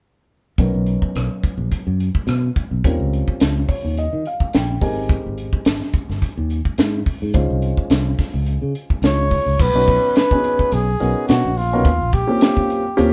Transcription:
0.58 B1 F#3 B3 C#4 D#4 A#4, kick, closed hi-hat
0.74 B1
0.86 closed hi-hat
1.02 kick
1.15 B1, cross-stick, closed hi-hat
1.43 muted fingered electric bass stroke, kick, closed hi-hat
1.58 A#1
1.72 kick, closed hi-hat
1.87 F#2
2.00 closed hi-hat
2.15 kick
2.27 B2, cross-stick, closed hi-hat
2.56 kick, closed hi-hat
2.71 B1
2.84 D#2 G3 C4 C#4 F4 A#4, kick, closed hi-hat
3.00 C#2
3.13 closed hi-hat
3.28 kick
3.40 C#2, snare, closed hi-hat
3.69 C#5, kick, open hi-hat
3.85 D#2
3.97 D#5, closed hi-hat
4.13 D#3
4.25 F5, closed hi-hat
4.40 muted fingered electric bass stroke, kick
4.53 A#1 G5, snare, closed hi-hat
4.81 G#1 G#3 C4 D#4 G4 A#4 G#5, kick, open hi-hat
5.09 kick, closed hi-hat
5.26 G#1
5.38 closed hi-hat
5.53 kick
5.65 G#1, snare, closed hi-hat
5.82 snare
5.93 muted fingered electric bass stroke, kick, closed hi-hat
6.09 G1, snare
6.22 kick, closed hi-hat
6.37 D#2
6.50 closed hi-hat
6.65 kick
6.78 G#2, snare, closed hi-hat
7.06 kick, open hi-hat
7.22 G#2
7.34 C#2 G#3 C#4 D#4 F4 C5, kick, closed hi-hat
7.50 C2
7.62 closed hi-hat
7.77 kick
7.90 C2, snare, closed hi-hat
8.19 kick, snare, open hi-hat
8.34 C#2
8.46 closed hi-hat
8.62 C#3
8.75 closed hi-hat
8.90 muted fingered electric bass stroke, kick
9.02 C#2 G#3 C#4 D#4 F4 C#5, snare, closed hi-hat
9.06 C#5
9.31 kick, open hi-hat
9.46 C#2
9.59 B1 B4, kick, crash
9.74 B1 B3 C#4 D#4 F#4 B4
9.87 kick, closed hi-hat
10.16 B4, snare, closed hi-hat
10.31 B3 C#4 D#4 F#4 G#4, kick
10.44 closed hi-hat
10.59 kick
10.72 B1 G#4, closed hi-hat
11.00 B1 B3 C#4 D#4 F#4 A#4, closed hi-hat
11.28 B2 F#4, snare, closed hi-hat
11.45 A#1
11.57 F4, open hi-hat
11.73 B3 C#4 D#4 F#4 A#4
11.85 D#2, kick, closed hi-hat
12.01 A#1
12.13 G4, kick, closed hi-hat
12.27 A#3 C4 C#4 F4 G4
12.41 snare, closed hi-hat
12.57 kick
12.70 closed hi-hat
12.97 D#2 A#3 C4 C#4 F4 G4, closed hi-hat

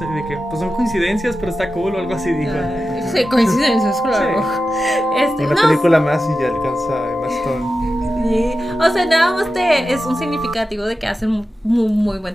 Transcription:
Already playing: G3
0.00 A#5
0.17 A#4
0.36 F5
0.54 A#4
0.72 A#5
0.89 F3
1.06 A5
1.25 A4
1.43 F5
1.62 A4
1.79 A5
1.97 C4
2.16 A5
2.33 A4
2.52 F5
2.71 A4
2.88 A5
3.05 A3
3.23 C6
3.42 C5
3.61 G5
3.78 C5
3.96 C6
4.14 E4
4.32 C6
4.50 C5
4.68 G5
4.86 C5
5.03 C6
5.22 D4
5.40 C6
5.58 C5
5.76 F5
5.94 C5
6.13 C6
6.32 A4
6.50 C6
6.68 C5
6.87 F5
7.06 C5
7.24 C6
7.42 B3
7.61 A#5
7.82 A#4
8.01 D#5
8.21 A#4
8.41 A#5
8.60 F#4
8.79 A#5
8.98 A#4
9.17 D#5
9.36 A#4
9.56 A#5
9.75 F3
9.90 D6
10.04 A5
10.17 A4
10.31 D6
10.45 E6

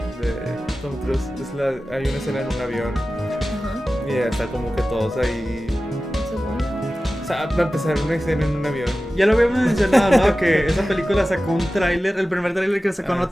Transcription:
Already playing: F#3 B3 D#4 D#5
0.00 A#1, open hi-hat
0.12 closed hi-hat
0.23 B1 F#3 B3 C#4 D#4 F#4, kick, closed hi-hat
0.35 F#3 B3 D#4 F#4
0.46 B2, closed hi-hat
0.57 closed hi-hat
0.68 B1, kick, snare
0.91 B1 F#3 B3 D#4 F#4, closed hi-hat
1.02 B1, closed hi-hat
1.14 B1, kick, closed hi-hat
1.36 B2, closed hi-hat
1.48 closed hi-hat
2.05 G#1 B2 D#3 G#3 A#3 B3 D#4 G#4 A#4 B4, kick, crash
2.28 G#2, closed hi-hat
2.39 D#5, closed hi-hat
2.50 G#1 B4, kick, snare
2.73 G#1 G#3 A#3 B3 D#4 G#4 A#4 F#5, closed hi-hat
2.84 G#1, closed hi-hat
2.96 G#1 D#5 F#5, kick, closed hi-hat
3.07 G#3 A#3 B3 D#4 G#4
3.18 G#2, closed hi-hat
3.30 D#5, closed hi-hat
3.41 G#1 D#5, kick, snare
3.64 F#1 D#5, open hi-hat
3.76 closed hi-hat
3.86 G#1 G#3 A#3 B3 D#4 G#4 B4 C#5, kick, closed hi-hat
4.09 G#2 G#3 A#3 B3 D#4 G#4 B4, closed hi-hat
4.21 G#3 A#3 B3 D#4 F#4 D#5, closed hi-hat
4.32 G#1 A#4, kick, snare
4.55 G#1 F#5, closed hi-hat
4.66 G#1, closed hi-hat
4.77 G#1 C#5 F#5, kick, closed hi-hat
5.00 G#2 B4, closed hi-hat
5.11 D#5, closed hi-hat
5.23 G#1 A#4 C#5, kick, snare
5.45 B1 B4, open hi-hat
5.57 closed hi-hat
5.69 C#2 C#3 E3 G#3 B3 C#4 E4 G#4, kick, closed hi-hat
5.91 C#3, closed hi-hat
6.03 closed hi-hat
6.14 C#2 C#5, kick, snare
6.37 C#2 G#3 B3 C#4 E4 G#4 B4, closed hi-hat
6.48 C#2, closed hi-hat
6.59 C#2 E5, kick, closed hi-hat
6.71 G#3 B3 C#4 E4 G#4
6.82 C#3, closed hi-hat
6.94 closed hi-hat
7.05 C#2, kick, snare
7.28 B1 E5, open hi-hat
7.39 closed hi-hat
7.50 C#2 G#3 B3 C#4 E4 G#4 D#5, kick, closed hi-hat
7.73 C#3 G#3 B3 C#4 E4 B4 C#5, closed hi-hat
7.85 G#3 B3 C#4 E4 G#4, closed hi-hat
7.96 C#2 B4, kick, snare
8.18 C#2, closed hi-hat
8.30 C#2, closed hi-hat
8.41 C#2 C#5, kick, closed hi-hat
8.64 C#3 B4, closed hi-hat
8.75 closed hi-hat
8.87 C#2 A#4, kick, snare
9.09 E1, open hi-hat
9.21 closed hi-hat
9.32 F#1 F#3 A#3 C#4 F#4 A#4 C#5, kick, closed hi-hat
9.55 F#2, closed hi-hat
9.66 D#5, closed hi-hat
9.78 F#1 B4, kick, snare
10.00 F#1 F#3 A#3 C#4 F#4 A#4 F#5, closed hi-hat
10.12 F#1, closed hi-hat
10.23 F#1 D#5 F#5, kick, closed hi-hat
10.35 F#3 A#3 C#4 F#4 A#4
10.46 F#2, closed hi-hat
10.57 D#5, closed hi-hat
10.68 F#1 D#5, kick, snare
10.91 E1 D#5, open hi-hat
11.03 closed hi-hat
11.14 F#1 F#3 A#3 C#4 F#4 A#4 C#5, kick, closed hi-hat
11.36 F#2 F#3 A#3 C#4 F#4 A#4 B4, closed hi-hat
11.48 F#3 A#3 C#4 F#4 A#4 F#5, closed hi-hat
11.59 F#1 A#4, kick, snare
11.82 F#1 C#5, closed hi-hat
11.94 F#1, closed hi-hat

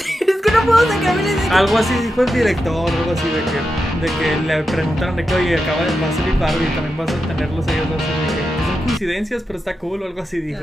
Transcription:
0.47 F1 F2 C3, kick, closed hi-hat
0.62 F1 F2 C3
0.77 D#2 D#3 A#3 D#4
0.93 snare
1.08 snare, closed hi-hat
1.37 F1 F2 C3, kick
1.53 F1 F2 C3
1.67 D#2 D#3 A#3, closed hi-hat
1.82 F1 F2 C3
1.97 muted picked electric bass stroke, muted overdriven electric guitar stroke
2.27 F1 F2 C3, snare, closed hi-hat
2.42 F1 F2 C3
2.57 F1 F2 C3, kick
2.87 F1 F2 C3, kick, closed hi-hat
3.02 F1 F2 C3
3.17 D#2 D#3 A#3 D#4
3.32 snare
3.47 snare, closed hi-hat
3.78 F1 F2 C3, kick
3.91 F1 F2 C3
4.07 D#2 D#3 A#3, closed hi-hat
4.23 F1 F2 C3, snare
4.37 muted overdriven electric guitar stroke, muted picked electric bass stroke
4.68 F1 F2 C3, snare, closed hi-hat
4.82 F1 F2 C3
4.97 F1 F2 C3, kick
5.28 F1 F2 C3, kick, closed hi-hat
5.43 F1 F2 C3
5.57 D#2 D#3 A#3 D#4
5.89 snare, closed hi-hat
6.18 F1 F2 C3, kick
6.32 F1 F2 C3
6.47 D#2 D#3 A#3, closed hi-hat
6.63 F1 F2 C3
6.78 muted overdriven electric guitar stroke, muted picked electric bass stroke
7.08 F1 F2 C3, snare, closed hi-hat
7.23 F1 F2 C3
7.38 F1 F2 C3, kick
7.68 F1 F2 C3, kick, closed hi-hat
7.83 F1 F2 C3
7.99 D#2 D#3 A#3 D#4
8.28 snare, closed hi-hat
8.59 F1 F2 C3, kick
8.72 F1 F2 C3
8.87 D#2 D#3 A#3, closed hi-hat

